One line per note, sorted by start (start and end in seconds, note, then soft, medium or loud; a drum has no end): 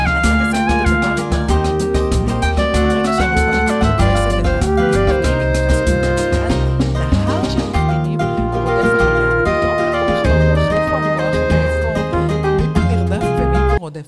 0.00 0.21 C3 medium
0.00 0.19 F3 medium
0.00 0.19 G#3 medium
0.00 0.19 D#4 medium
0.00 0.20 D#4 medium
0.06 0.22 G#4 soft
0.06 0.22 C5 soft
0.06 0.21 F5 soft
0.06 0.52 F5 medium
0.06 kick medium
0.06 cross-stick medium
0.23 0.77 D2 loud
0.23 0.83 D3 medium
0.23 0.65 G#3 medium
0.23 0.66 A#3 medium
0.23 0.38 D4 medium
0.23 1.45 F4 loud
0.23 0.66 F4 medium
0.23 0.38 A#4 medium
0.23 0.39 D5 medium
0.23 0.38 G#5 medium
0.23 kick medium
0.23 cross-stick medium
0.23 closed hi-hat medium
0.39 0.54 A#4 soft
0.39 0.54 D5 soft
0.39 0.54 G#5 medium
0.53 0.69 G5 medium
0.53 muted cavaquinho stroke soft
0.53 cross-stick medium
0.53 closed hi-hat soft
0.67 1.12 G#3 medium
0.67 1.12 A#3 medium
0.67 1.13 F4 medium
0.67 1.01 D5 medium
0.67 0.87 G#5 medium
0.67 1.00 G#5 medium
0.67 kick medium
0.67 cross-stick medium
0.67 closed hi-hat soft
0.72 1.01 A#4 medium
0.85 1.13 D2 medium
0.85 1.46 D3 medium
0.85 1.17 F5 medium
0.85 kick medium
0.85 closed hi-hat medium
1.02 1.16 A#4 soft
1.02 1.17 D5 soft
1.02 1.16 G#5 soft
1.02 cross-stick medium
1.02 closed hi-hat soft
1.16 1.36 G#3 medium
1.16 1.36 A#3 medium
1.16 1.31 D4 soft
1.16 1.36 F4 medium
1.16 1.32 A#4 medium
1.16 1.32 D5 medium
1.16 1.31 G#5 medium
1.16 closed hi-hat medium
1.30 1.45 D2 medium
1.30 1.48 A#4 medium
1.30 1.47 D5 medium
1.30 1.47 G#5 medium
1.30 kick medium
1.30 cross-stick medium
1.30 closed hi-hat soft
1.48 2.02 D#2 loud
1.48 2.08 D#3 medium
1.48 1.75 A#3 soft
1.48 1.75 C4 medium
1.48 1.63 D#4 medium
1.48 2.43 G4 loud
1.48 1.64 G4 medium
1.48 1.76 G4 medium
1.48 1.64 C5 medium
1.48 1.64 D#5 medium
1.48 kick medium
1.48 closed hi-hat medium
1.64 1.80 G4 soft
1.64 1.80 C5 soft
1.64 1.79 D#5 medium
1.64 cross-stick medium
1.64 closed hi-hat soft
1.79 2.09 A#3 medium
1.79 2.09 C4 medium
1.79 2.09 G4 medium
1.79 muted cavaquinho stroke soft
1.79 closed hi-hat soft
1.94 2.26 G4 medium
1.94 2.26 C5 medium
1.94 2.25 D#5 medium
1.94 kick medium
1.94 cross-stick medium
1.94 closed hi-hat soft
2.11 2.38 A#1 loud
2.11 2.71 A#2 medium
2.11 kick medium
2.11 cross-stick medium
2.11 closed hi-hat medium
2.27 2.53 A#3 medium
2.27 2.53 C4 medium
2.27 2.53 G4 medium
2.27 2.42 G4 medium
2.27 2.43 C5 medium
2.27 2.42 D#5 medium
2.27 closed hi-hat soft
2.42 2.56 D#2 medium
2.42 2.57 D#4 soft
2.42 2.57 G4 soft
2.42 2.57 C5 medium
2.42 2.56 D#5 medium
2.42 2.50 G5 loud
2.42 closed hi-hat soft
2.56 3.15 A3 medium
2.56 3.15 C4 medium
2.56 3.15 F#4 medium
2.56 2.73 G4 soft
2.56 2.73 C5 soft
2.56 3.02 D5 loud
2.56 2.72 D#5 soft
2.56 kick medium
2.56 cross-stick medium
2.56 closed hi-hat soft
2.73 3.27 D2 loud
2.73 3.33 D3 medium
2.73 2.88 D4 medium
2.73 3.32 F#4 loud
2.73 2.89 A4 medium
2.73 2.89 C5 medium
2.73 2.89 F#5 medium
2.73 kick medium
2.73 cross-stick medium
2.73 closed hi-hat medium
2.90 3.03 A4 soft
2.90 3.03 C5 soft
2.90 3.04 F#5 soft
2.90 closed hi-hat soft
3.04 3.22 E5 loud
3.04 muted cavaquinho stroke soft
3.04 cross-stick medium
3.04 closed hi-hat soft
3.18 3.62 A3 medium
3.18 3.62 C4 medium
3.18 3.62 F#4 medium
3.18 3.51 A4 medium
3.18 3.50 C5 medium
3.18 3.49 F#5 medium
3.18 3.71 F#5 loud
3.18 kick medium
3.18 cross-stick medium
3.18 closed hi-hat soft
3.35 3.63 D2 medium
3.35 3.96 A2 medium
3.35 3.94 A4 loud
3.35 kick medium
3.35 closed hi-hat medium
3.51 3.66 A4 soft
3.51 3.67 C5 soft
3.51 3.66 F#5 soft
3.51 cross-stick medium
3.51 closed hi-hat soft
3.66 3.86 A3 medium
3.66 3.86 C4 soft
3.66 3.81 D4 medium
3.66 3.86 F#4 medium
3.66 3.82 A4 soft
3.66 3.81 C5 medium
3.66 3.83 D5 medium
3.66 3.80 F#5 medium
3.66 closed hi-hat soft
3.81 3.95 G#1 medium
3.81 3.98 A4 medium
3.81 3.97 C5 medium
3.81 3.98 E5 medium
3.81 3.97 F#5 medium
3.81 kick medium
3.81 cross-stick medium
3.81 closed hi-hat soft
3.97 4.52 G1 loud
3.97 4.59 G2 medium
3.97 4.17 F3 medium
3.97 4.18 B3 medium
3.97 4.13 D4 medium
3.97 4.18 D4 medium
3.97 4.57 F4 loud
3.97 4.13 G4 medium
3.97 4.14 B4 medium
3.97 4.13 F5 medium
3.97 kick medium
3.97 closed hi-hat medium
4.01 4.29 D5 loud
4.14 4.29 G4 soft
4.14 4.29 B4 soft
4.14 4.29 F5 soft
4.14 cross-stick medium
4.29 4.59 F3 medium
4.29 4.59 B3 medium
4.29 4.60 D4 medium
4.29 4.39 D5 medium
4.29 muted cavaquinho stroke soft
4.29 closed hi-hat soft
4.44 4.76 G4 medium
4.44 4.60 C5 medium
4.44 4.75 F5 medium
4.44 kick medium
4.44 cross-stick medium
4.60 4.88 D2 medium
4.60 5.21 D3 medium
4.60 5.24 G4 loud
4.60 kick medium
4.60 cross-stick medium
4.60 closed hi-hat medium
4.77 5.04 F3 medium
4.77 5.04 B3 medium
4.77 5.04 D4 medium
4.77 4.91 G4 medium
4.77 4.92 B4 medium
4.77 4.98 B4 medium
4.77 4.92 F5 medium
4.91 5.06 G1 medium
4.91 5.07 D4 soft
4.91 5.07 G4 medium
4.91 5.07 B4 medium
4.91 5.06 F5 medium
4.91 closed hi-hat soft
4.96 5.13 D5 medium
5.07 5.66 A#3 medium
5.07 5.66 D#4 medium
5.07 5.66 G4 medium
5.07 5.23 G4 soft
5.07 5.23 B4 soft
5.07 5.22 F5 soft
5.07 kick medium
5.07 cross-stick medium
5.11 7.13 C5 loud
5.23 5.77 C2 loud
5.23 5.83 C3 medium
5.23 5.87 D#4 loud
5.23 5.38 D#4 medium
5.23 5.39 A#4 medium
5.23 5.39 C5 medium
5.23 5.39 D#5 medium
5.23 kick medium
5.23 cross-stick medium
5.23 closed hi-hat medium
5.40 5.54 A#4 soft
5.40 5.55 C5 soft
5.40 5.54 D#5 soft
5.54 muted cavaquinho stroke soft
5.54 cross-stick medium
5.54 closed hi-hat soft
5.69 6.13 A#3 medium
5.69 6.13 D#4 medium
5.69 6.13 G4 medium
5.69 6.01 A#4 medium
5.69 6.01 C5 medium
5.69 6.00 D#5 medium
5.69 kick medium
5.69 cross-stick medium
5.69 closed hi-hat soft
5.86 6.14 C2 medium
5.86 6.46 G2 soft
5.86 6.84 F4 loud
5.86 kick medium
5.86 closed hi-hat medium
6.03 6.16 A#4 soft
6.03 6.17 C5 soft
6.03 6.17 D#5 soft
6.03 cross-stick medium
6.03 closed hi-hat soft
6.16 6.44 A#3 medium
6.16 6.32 D#4 soft
6.16 6.44 D#4 medium
6.16 6.44 G4 medium
6.16 6.32 A#4 medium
6.16 6.32 C5 medium
6.16 6.31 D#5 medium
6.16 closed hi-hat medium
6.31 6.46 G2 medium
6.31 6.49 A#4 medium
6.31 6.48 C5 medium
6.31 6.47 D#5 medium
6.31 kick medium
6.31 cross-stick medium
6.31 closed hi-hat soft
6.48 7.03 C2 loud
6.48 7.08 C3 medium
6.48 6.67 A#3 medium
6.48 6.68 D#4 medium
6.48 6.64 D#4 medium
6.48 6.68 G4 medium
6.48 6.64 A#4 medium
6.48 6.65 C5 medium
6.48 6.64 D#5 medium
6.48 kick medium
6.48 snare soft
6.66 6.80 A#4 soft
6.66 6.80 C5 soft
6.66 6.80 D#5 soft
6.79 7.22 A#3 medium
6.79 7.22 D#4 medium
6.79 7.22 G4 medium
6.79 muted cavaquinho stroke soft
6.79 snare medium
6.95 7.27 A#4 medium
6.95 7.26 C5 medium
6.95 7.26 D#5 medium
7.11 7.71 G2 medium
7.11 7.39 G2 medium
7.11 7.70 D#4 medium
7.11 kick medium
7.11 snare medium
7.27 7.54 A#3 medium
7.27 7.54 D#4 medium
7.27 7.54 G4 medium
7.27 7.42 A#4 medium
7.27 7.42 C5 medium
7.27 7.42 D#5 medium
7.27 snare medium
7.42 7.56 C2 medium
7.42 7.57 D#4 soft
7.42 7.58 A#4 medium
7.42 7.57 C5 medium
7.42 7.56 D#5 medium
7.42 snare medium
7.57 8.15 A#3 medium
7.57 8.16 F4 medium
7.57 8.16 G4 medium
7.57 7.73 A#4 soft
7.57 7.73 C5 soft
7.57 7.73 D#5 soft
7.57 snare medium
7.73 8.14 D#2 loud
7.73 8.34 D#3 medium
7.73 7.88 F4 medium
7.73 10.27 F4 loud
7.73 7.89 G4 medium
7.73 7.89 D#5 medium
7.73 7.87 F5 medium
7.88 8.03 G4 soft
7.88 8.04 D#5 soft
7.88 8.04 F5 soft
8.04 muted cavaquinho stroke soft
8.19 8.34 A#1 medium
8.19 8.47 A#3 medium
8.19 8.47 F4 medium
8.19 8.47 G4 medium
8.19 8.52 G4 medium
8.19 8.51 D#5 medium
8.19 8.50 F5 medium
8.37 8.77 A#1 medium
8.37 8.97 A#2 medium
8.52 8.80 A#3 medium
8.52 8.80 F4 medium
8.52 8.65 G4 soft
8.52 8.80 G4 medium
8.52 8.66 D#5 soft
8.52 8.67 F5 soft
8.66 8.82 F4 soft
8.66 8.82 G4 medium
8.66 8.83 A#4 medium
8.66 8.81 D#5 medium
8.66 8.80 F5 medium
8.81 8.97 A#1 medium
8.81 8.94 A#3 medium
8.81 8.94 F4 medium
8.81 8.98 G4 medium
8.81 8.95 G4 medium
8.81 9.42 A#4 loud
8.81 8.98 D#5 medium
8.81 8.97 F5 medium
8.99 9.40 A#1 loud
8.99 9.59 D#3 medium
8.99 9.29 A#3 medium
8.99 9.14 F4 medium
8.99 9.29 F4 medium
8.99 9.14 G4 medium
8.99 9.30 G4 medium
8.99 9.14 D#5 medium
8.99 9.14 F5 medium
9.15 9.30 G4 soft
9.15 9.30 D#5 soft
9.15 9.30 F5 soft
9.30 muted cavaquinho stroke soft
9.45 9.59 D#2 medium
9.45 9.72 A#3 medium
9.45 9.73 F4 medium
9.45 9.73 G4 medium
9.45 9.77 G4 medium
9.45 9.95 D#5 loud
9.45 9.77 D#5 medium
9.45 9.76 F5 medium
9.62 10.02 D#2 medium
9.62 10.22 A#2 medium
9.78 10.04 A#3 medium
9.78 10.05 F4 medium
9.78 10.05 G4 medium
9.78 9.92 G4 medium
9.78 9.92 D#5 medium
9.78 9.92 F5 medium
9.92 10.07 F4 medium
9.92 10.08 G4 medium
9.92 10.27 D5 loud
9.92 10.08 D#5 medium
9.92 10.06 F5 medium
10.07 10.26 D#3 loud
10.07 10.66 G#3 medium
10.07 10.66 C4 medium
10.07 10.24 G4 soft
10.07 10.66 G#4 medium
10.07 10.23 D#5 soft
10.07 10.23 F5 medium
10.24 10.65 D#2 loud
10.24 10.84 D#3 medium
10.24 10.39 D#4 medium
10.24 11.86 D#4 loud
10.24 10.39 G#4 medium
10.24 10.56 C5 loud
10.24 10.40 C5 medium
10.24 10.39 D#5 medium
10.40 10.54 G#4 soft
10.40 10.54 C5 soft
10.40 10.55 D#5 soft
10.55 10.73 D5 medium
10.55 muted cavaquinho stroke soft
10.70 10.84 D#2 medium
10.70 10.97 G#3 medium
10.70 10.98 C4 medium
10.70 10.98 G#4 medium
10.70 11.02 G#4 medium
10.70 11.01 C5 medium
10.70 11.01 D#5 medium
10.70 11.21 D#5 loud
10.87 11.27 D#2 medium
10.87 11.47 D#3 medium
11.02 11.30 G#3 medium
11.02 11.30 C4 medium
11.02 11.17 G#4 soft
11.02 11.30 G#4 medium
11.02 11.18 C5 soft
11.02 11.17 D#5 soft
11.17 11.32 D#4 soft
11.17 11.33 G#4 medium
11.17 11.33 C5 medium
11.17 12.44 C5 medium
11.17 11.32 D#5 medium
11.33 11.47 D#2 medium
11.33 11.44 G#3 medium
11.33 11.45 C4 medium
11.33 11.45 G#4 medium
11.33 11.49 G#4 medium
11.33 11.49 C5 medium
11.33 11.48 D#5 medium
11.49 11.90 D#2 loud
11.49 12.09 D#3 medium
11.49 11.79 G#3 medium
11.49 11.79 C4 medium
11.49 11.65 D#4 medium
11.49 11.79 G#4 medium
11.49 11.65 G#4 medium
11.49 11.65 C5 medium
11.49 11.65 D#5 medium
11.66 11.80 G#4 soft
11.66 11.81 C5 soft
11.66 11.80 D#5 soft
11.81 muted cavaquinho stroke soft
11.95 12.09 D#2 medium
11.95 12.22 G#3 medium
11.95 12.23 C4 medium
11.95 12.23 G#4 medium
11.95 12.27 G#4 medium
11.95 12.27 C5 medium
11.95 12.26 D#5 medium
12.12 12.53 D#2 loud
12.12 12.72 D#3 medium
12.12 12.26 F4 loud
12.29 12.71 G#3 medium
12.29 12.71 C4 medium
12.29 12.71 G#4 medium
12.29 12.43 G#4 medium
12.29 12.43 C5 medium
12.29 12.43 D#5 medium
12.43 12.58 D#4 medium
12.43 12.58 G4 loud
12.43 12.58 G#4 medium
12.43 12.59 C5 medium
12.43 12.57 D#5 medium
12.58 12.77 D#3 loud
12.58 12.74 G#4 soft
12.58 12.74 C5 soft
12.58 12.73 D#5 medium
12.75 13.16 F2 loud
12.75 13.35 F3 medium
12.75 13.17 G#3 medium
12.75 13.17 C4 medium
12.75 12.90 F4 medium
12.75 13.18 F4 medium
12.75 13.78 G#4 loud
12.75 12.90 G#4 medium
12.75 12.90 C5 medium
12.75 12.90 F5 medium
12.91 13.06 G#4 soft
12.91 13.06 C5 soft
12.91 13.05 F5 medium
13.06 muted cavaquinho stroke soft
13.21 13.35 C2 medium
13.21 13.48 G#3 medium
13.21 13.48 C4 medium
13.21 13.49 F4 medium
13.21 13.53 G#4 medium
13.21 13.52 C5 medium
13.21 13.51 F5 medium
13.38 13.78 C2 medium
13.38 13.78 C3 medium
13.55 13.78 G#3 medium
13.55 13.78 C4 medium
13.55 13.78 F4 medium
13.55 13.69 G#4 soft
13.55 13.69 C5 soft
13.55 13.68 F5 soft
13.69 13.78 F4 medium
13.69 13.78 G#4 medium
13.69 13.78 C5 medium
13.69 13.78 F5 medium